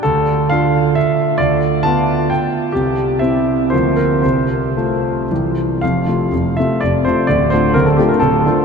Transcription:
X:1
M:3/4
L:1/16
Q:1/4=127
K:F
V:1 name="Grand piano"
A4 f4 e4 | d4 a4 g4 | G4 e4 c2 B2 | c8 z4 |
f6 e2 d2 c2 | d2 c2 B A G B A4 |]
V:2 name="Grand piano" clef=bass
D,,4 [DF]8 | D,,4 [=B,F]8 | C,,4 [CE]4 [D,,F,B,F]4 | C,,4 [A,F]4 [C,,E,G,G]4 |
[F,,,F,,]2 [C,A,F]2 [F,,,F,,]2 [C,A,F]2 [F,,,F,,]2 [C,A,F]2 | [D,,,D,,]2 [D,A,F]2 [D,,,D,,]2 [D,A,F]2 [D,,,D,,]2 [D,A,F]2 |]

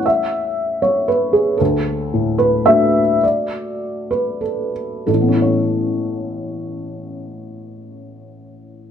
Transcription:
X:1
M:3/4
L:1/8
Q:1/4=98
K:A
V:1 name="Felt piano"
e3 c B G | A3 B e2 | d3 B A z | [A,,,A,,B,CEAc]6- |
[A,,,A,,B,CEAc]6 |]
V:2 name="Felt piano"
[A,CE]6 | D,,2 A,,2 [A,DF]2- | [A,DF]6 | z6 |
z6 |]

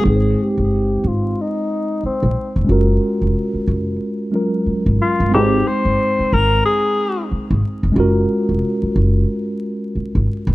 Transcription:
X:1
M:4/4
L:1/16
Q:"Swing 16ths" 1/4=91
K:Ab
V:1 name="Tenor saxophone"
A2 G4 F2 E4 C3 z | z12 z2 F2 | G2 c4 B2 A4 z4 | z16 |]
V:2 name="Tine electric piano"
[A,CE_c=cg]16 | [A,DF_GB]8- [A,DFGB]2 [_G,A,DFB]6 | [A,CE_c=cg]16 | [A,DF_GB]16 |]
V:3 name="Upright bass" clef=bass
A,,,2 z G,,,3 A,,,2 z4 z B,,, z F,,, | _G,,,2 z F,,, z2 G,,,2 z4 z A,,, z =G,,, | A,,,2 z G,,, z2 A,,,2 z4 z A,,, z F,,, | _G,,,2 z F,,, z2 G,,,2 z4 z A,,, z =G,,, |]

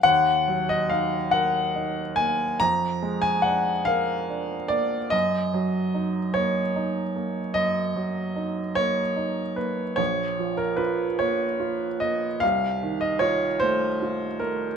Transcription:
X:1
M:12/8
L:1/16
Q:3/8=49
K:Ebm
V:1 name="Upright piano"
g3 e f2 g4 a2 b3 a g2 f4 =d2 | e6 d6 e6 d4 c2 | d3 B c2 d4 e2 f3 e d2 =c4 B2 |]
V:2 name="Upright piano"
E,,2 G,2 E2 B2 E2 B,2 F,,2 A,2 =D2 B2 D2 B,2 | G,,2 G,2 E2 B,2 E2 B,2 G,,2 G,2 E2 B,2 E2 B,2 | B,,,2 F,2 F2 B,2 F2 B,2 =C,,2 E,2 F2 =A,2 F2 A,2 |]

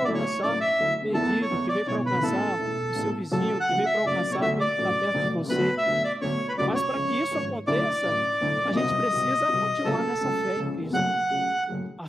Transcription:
X:1
M:3/4
L:1/16
Q:1/4=165
K:A
V:1 name="Bandoneon"
d c3 d2 e4 z2 | A3 c3 d2 c2 B2 | A8- A2 z2 | [K:F#m] A3 f3 e2 d3 c |
e2 d8 z2 | B3 e3 d2 c3 B | d2 c8 z2 | d12 |
^d12 | A8 z4 | f8 z4 |]
V:2 name="Upright piano" clef=bass
[D,,D,F,A,E]2 z2 [A,,,A,,D,F,A,E]2 z2 [D,,D,F,A,E]2 z/2 C,,/2 D,,/2 ^D,,/2 | [E,,D,E,A,B,E]2 z2 [E,,D,E,G,B,E]2 z2 [B,,,B,,D,G,B,E]2 z/2 F,,,/2 =G,,,/2 ^G,,,/2 | [A,,,A,,C,A,B,E]2 z2 [E,,,E,,C,A,B,E]2 z2 [A,,,A,,C,A,B,E]2 z2 | [K:F#m] [F,,C,F,A,F]2 z2 [C,,C,F,A,F]2 z2 [F,,C,F,A,F]2 z/2 B,,,/2 ^B,,,/2 C,,/2 |
[D,,D,F,A,F]2 z2 [A,,,A,,D,F,A,F]2 z2 [D,,D,F,A,F]2 z/2 B,,,/2 ^B,,,/2 C,,/2 | [D,,D,F,B,F]2 z2 [D,,D,F,B,F]2 z2 [D,,D,F,B,F]2 z2 | [C,,C,F,A,F]2 z2 [C,,C,^E,G,^E]2 z2 [G,,,G,,C,E,G,E]2 z2 | [D,,D,F,A,E]2 z2 [A,,,A,,D,F,A,E]2 z2 [D,,D,F,A,E]2 z/2 A,,,/2 ^A,,,/2 B,,,/2 |
[^B,,,^B,,^D,G,^B,F]2 z2 [B,,,B,,D,G,B,F]2 z2 [B,,,B,,D,G,B,F]2 z2 | [C,,C,F,A,CA]2 z2 [C,,C,F,A,CA]2 z2 [C,,C,^E,G,CG]2 z/2 ^D,,/2 =E,,/2 ^E,,/2 | [F,,F,A,CG]2 z2 [C,,C,F,A,CG]2 z2 [F,,F,A,CG]2 z2 |]
V:3 name="Double bass" clef=bass
D,,2 z2 A,,,2 z2 D,,2 D,,2 | E,,2 z2 E,,2 z2 B,,,2 =G,,,2 | A,,,2 z2 E,,,2 z2 A,,,2 z2 | [K:F#m] F,,,2 z2 C,,2 z2 F,,,2 ^B,,,2 |
D,,2 z2 A,,,2 z2 D,,2 ^B,,,2 | D,,2 z2 D,,2 z2 D,,2 z2 | C,,2 z2 C,,2 z2 G,,,2 z2 | D,,2 z2 A,,,2 z2 D,,2 ^A,,,2 |
^B,,,2 z2 B,,,2 z2 B,,,2 z2 | C,,2 z2 C,,2 z2 C,,2 z2 | F,,,2 z2 C,,2 z2 F,,,2 z2 |]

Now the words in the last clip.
alcançar o perdido, que veio para alcançar o seu vizinho, que veio para alcançar aquele que está perto de você. Mas para que isso aconteça, a gente precisa continuar nessa fé em Cristo. A